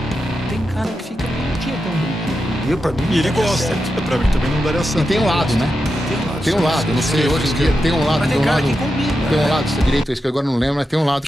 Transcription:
0.00 0.11 D2 medium
0.00 0.10 A2 medium
0.00 0.11 D3 loud
0.10 0.45 B0 medium
0.10 0.45 B1 medium
0.10 0.46 F#2 loud
0.10 0.46 B2 loud
0.10 kick loud
0.10 open hi-hat medium
0.47 0.81 B0 medium
0.47 0.76 B1 medium
0.47 0.76 F#2 medium
0.47 open hi-hat medium
0.84 snare loud
0.84 open hi-hat medium
1.19 1.52 E1 medium
1.19 1.54 E2 medium
1.19 1.54 B2 loud
1.19 1.54 E3 loud
1.19 kick loud
1.19 open hi-hat medium
1.54 2.23 A1 medium
1.54 2.25 A2 medium
1.54 2.26 E3 medium
1.54 2.26 A3 loud
1.54 kick loud
1.54 open hi-hat medium
1.92 open hi-hat medium
2.25 2.60 B0 medium
2.25 2.61 B1 medium
2.25 2.61 F#2 medium
2.25 2.62 B2 loud
2.25 snare loud
2.25 open hi-hat medium
2.62 2.96 B0 medium
2.62 2.91 B1 medium
2.62 2.91 F#2 medium
2.62 open hi-hat medium
2.98 3.67 E1 medium
2.98 3.69 E2 medium
2.98 3.70 B2 medium
2.98 3.70 E3 loud
2.98 kick loud
2.98 open hi-hat medium
3.18 snare soft
3.35 open hi-hat medium
3.54 snare soft
3.70 4.39 B0 medium
3.70 4.41 B1 medium
3.70 4.42 F#2 medium
3.70 4.42 B2 medium
3.70 snare loud
3.70 open hi-hat medium
4.07 open hi-hat medium
4.41 5.10 D1 medium
4.41 5.13 D2 medium
4.41 5.13 A2 loud
4.41 5.13 D3 loud
4.41 snare medium
4.78 high tom medium
4.96 high tom medium
5.13 5.48 F#1 medium
5.13 5.49 F#2 medium
5.13 5.50 C#3 loud
5.13 5.50 F#3 medium
5.13 mid tom medium
5.50 5.84 D1 medium
5.50 5.84 D2 loud
5.50 5.85 A2 loud
5.50 5.85 D3 loud
5.50 floor tom loud
5.68 floor tom medium
5.84 6.20 B0 loud
5.84 6.20 B1 loud
5.84 6.20 F#2 loud
5.84 6.21 B2 loud
5.84 kick loud
5.84 crash loud
5.84 crash medium
6.21 6.56 B0 medium
6.21 6.51 B1 medium
6.21 6.51 F#2 medium
6.21 crash medium
6.57 7.27 A1 loud
6.57 7.28 A2 medium
6.57 7.29 E3 loud
6.57 7.29 A3 loud
6.57 snare loud
6.57 crash medium
6.93 crash medium
7.29 7.98 E1 medium
7.29 7.99 E2 loud
7.29 8.01 B2 loud
7.29 8.01 E3 loud
7.29 kick loud
7.29 crash medium
7.66 crash medium
8.00 8.70 D1 loud
8.00 8.71 D2 loud
8.00 8.72 A2 medium
8.00 8.72 D3 loud
8.00 snare loud
8.00 crash medium
8.38 crash medium
8.73 9.07 B0 loud
8.73 9.08 B1 loud
8.73 9.08 F#2 loud
8.73 9.09 B2 loud
8.73 kick loud
8.73 crash medium
9.09 9.77 D1 medium
9.09 9.80 D2 loud
9.09 9.81 A2 loud
9.09 9.81 D3 loud
9.09 kick loud
9.09 crash medium
9.45 snare loud
9.45 crash medium
9.80 10.04 F1 loud
9.80 10.04 F2 loud
9.80 10.04 C3 loud
9.80 10.04 F3 loud
9.80 kick loud
9.80 crash loud
10.00 snare soft

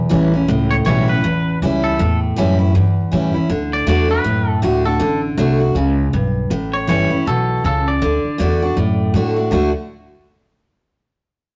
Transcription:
0.00 0.10 B1 medium
0.00 0.46 E2 medium
0.09 0.48 A1 loud
0.09 0.32 E3 medium
0.09 0.32 G3 medium
0.09 0.33 C#4 medium
0.09 0.32 E4 medium
0.34 0.49 C#4 medium
0.34 0.48 E4 medium
0.48 0.85 C#2 loud
0.48 1.21 A2 loud
0.71 0.76 C#5 loud
0.85 1.23 B1 loud
0.85 1.07 E3 medium
0.85 1.08 G3 loud
0.85 1.08 C#4 medium
0.85 1.07 E4 loud
0.85 1.09 C#5 loud
1.08 1.24 C#4 medium
1.08 1.23 E4 medium
1.08 1.58 B4 medium
1.24 1.61 A1 medium
1.24 1.96 E2 medium
1.62 1.98 C#2 medium
1.62 1.98 E3 medium
1.62 1.98 G3 medium
1.62 1.99 C#4 medium
1.62 1.99 E4 medium
1.84 2.19 A4 medium
1.99 2.36 E2 medium
1.99 2.71 A2 medium
2.36 2.74 F#2 loud
2.36 2.58 E3 medium
2.36 2.59 G3 medium
2.36 2.59 C#4 loud
2.36 2.57 E4 loud
2.59 2.74 C#4 soft
2.59 2.73 E4 medium
2.75 3.47 E2 medium
2.75 3.11 G2 medium
3.12 3.33 A2 medium
3.12 3.33 E3 medium
3.12 3.34 G3 medium
3.12 3.34 C#4 medium
3.12 3.33 E4 medium
3.34 3.50 C#4 soft
3.34 3.49 E4 medium
3.34 muted upright bass stroke soft
3.49 3.86 D2 medium
3.49 3.85 D3 medium
3.73 3.88 D5 loud
3.87 4.23 E2 medium
3.87 4.08 D3 loud
3.87 4.09 A3 loud
3.87 4.09 D4 loud
3.87 4.07 F#4 loud
3.87 4.10 D5 loud
4.08 4.25 D4 medium
4.08 4.24 F#4 medium
4.08 4.59 B4 medium
4.24 4.61 F#2 medium
4.24 4.97 A2 medium
4.62 4.99 D2 medium
4.62 4.84 D3 medium
4.62 4.84 A3 medium
4.62 4.84 D4 medium
4.62 4.84 F#4 medium
4.85 5.00 D4 medium
4.85 5.00 F#4 medium
4.85 5.20 A4 medium
5.00 5.37 A1 medium
5.00 5.36 D3 medium
5.37 5.74 C2 loud
5.37 5.59 D3 medium
5.37 5.59 A3 loud
5.37 5.60 D4 medium
5.37 5.58 F#4 loud
5.60 5.76 D4 soft
5.60 5.75 F#4 medium
5.75 6.12 C#2 medium
5.75 6.12 C#3 medium
6.13 6.50 B1 loud
6.13 6.49 G2 medium
6.50 6.87 A1 medium
6.50 7.23 A2 medium
6.74 6.88 C#5 medium
6.87 7.09 G1 medium
6.87 7.10 E3 medium
6.87 7.10 G3 medium
6.87 7.10 C#4 loud
6.87 7.09 E4 loud
6.87 7.28 C#5 medium
7.10 7.27 C#4 medium
7.10 7.25 E4 medium
7.10 muted upright bass stroke soft
7.26 7.63 B1 medium
7.26 7.63 B2 medium
7.26 7.64 A4 medium
7.64 8.01 C#2 medium
7.64 8.01 C#3 medium
7.64 7.88 A4 medium
7.88 9.11 D5 loud
8.02 8.23 D2 medium
8.02 8.37 D3 loud
8.24 muted upright bass stroke soft
8.38 8.76 E2 medium
8.38 8.60 D3 medium
8.38 8.61 A3 loud
8.38 8.61 D4 loud
8.38 8.61 F#4 medium
8.62 8.78 D4 soft
8.62 8.77 F#4 medium
8.77 9.13 F#2 medium
8.77 9.49 A2 medium
9.14 9.51 A2 medium
9.14 9.36 D3 medium
9.14 9.36 A3 medium
9.14 9.37 D4 medium
9.14 9.35 F#4 medium
9.36 9.52 D4 soft
9.36 9.51 F#4 medium
9.51 9.73 D2 medium
9.51 9.69 D3 medium
9.51 9.70 A3 medium
9.51 9.70 D4 loud
9.51 9.70 F#4 medium

